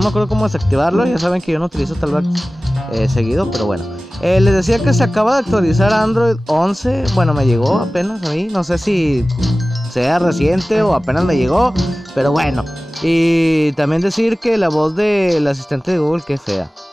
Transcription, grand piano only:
X:1
M:4/4
L:1/8
Q:"Swing" 1/4=178
K:Bbm
V:1 name="Grand piano"
z4 z [G,B,DEF] z2 | z8 | z4 [A,B,CDF]3 z | z4 [F,A,B,=DF] z3 |
[K:Ebm] [E,G,B,DF]3 z4 z | z4 z [^D,^F,=A,=B,_D] z2 | z6 z [G,A,B,CE] | z4 [F,=A,CD=E] z3 |
z2 [G,A,B,DF] z2 [G,A,B,DF] z2 | [=D,^G,=B,^C^F]4- [D,G,B,CF] z3 |]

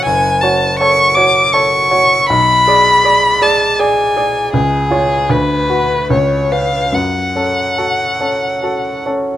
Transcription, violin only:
X:1
M:3/4
L:1/8
Q:1/4=79
K:F#m
V:1 name="Violin"
g a c' d' c'2 | b3 a g2 | G2 B2 c ^e | f4- f z |]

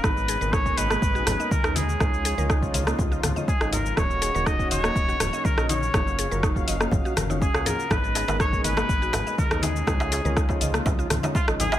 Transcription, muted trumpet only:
X:1
M:4/4
L:1/8
Q:1/4=122
K:Abdor
V:1 name="Muted trumpet"
c2 d c3 B A- | A3 z3 A B | d2 e d3 B d- | d3 z3 A B |
c2 d c3 B A- | A3 z3 F A |]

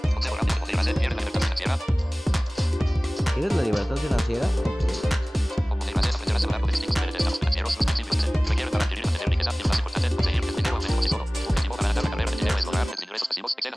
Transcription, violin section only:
X:1
M:4/4
L:1/16
Q:"Swing 16ths" 1/4=130
K:Bb
V:1 name="Violin section"
[ce] z [ce] z4 z [F_d] z2 [df] z3 [B=d] | z8 [Ge]2 z2 [Bd] z [GB] z | [Bd] z [Bd] z4 z [Ac] z2 [ce] z3 [=Ec] | z8 [=Bd]2 z2 [d_g] z [Bd] z |
[_df] z [df] z4 z [ce] z2 [eg] z3 [Ge] | z8 [df]2 z2 [fa] z [gb] z | [Bd] z [Bd] z4 z [Ac] z2 [ce] z3 [=Ec] |]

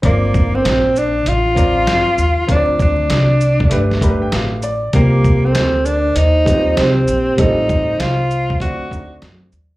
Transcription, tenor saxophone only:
X:1
M:4/4
L:1/16
Q:"Swing 16ths" 1/4=98
K:Gm
V:1 name="Tenor saxophone"
B,3 C3 D2 F8 | D2 D8 z6 | B,3 C3 D2 E4 C4 | E4 F4 ^F4 z4 |]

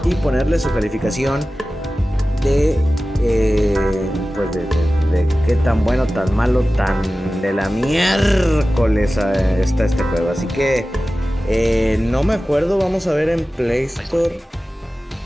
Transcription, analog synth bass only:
X:1
M:4/4
L:1/16
Q:"Swing 16ths" 1/4=77
K:Am
V:1 name="Analog synth bass" clef=bass
G,,,3 D,,, z6 G,,,4 D,, z | G,,,3 D,,, z4 D,,6 G,,, z | A,,,3 E,,, z6 A,,,4 E,,, z | A,,,3 E,,, z4 E,,,6 A,,, z |]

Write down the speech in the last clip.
y ponerle su calificación de eh, pues de, de, de, qué tan bueno, tan malo, tan de la miércoles eh, está este juego. Así que eh, no me acuerdo, vamos a ver en Play Store.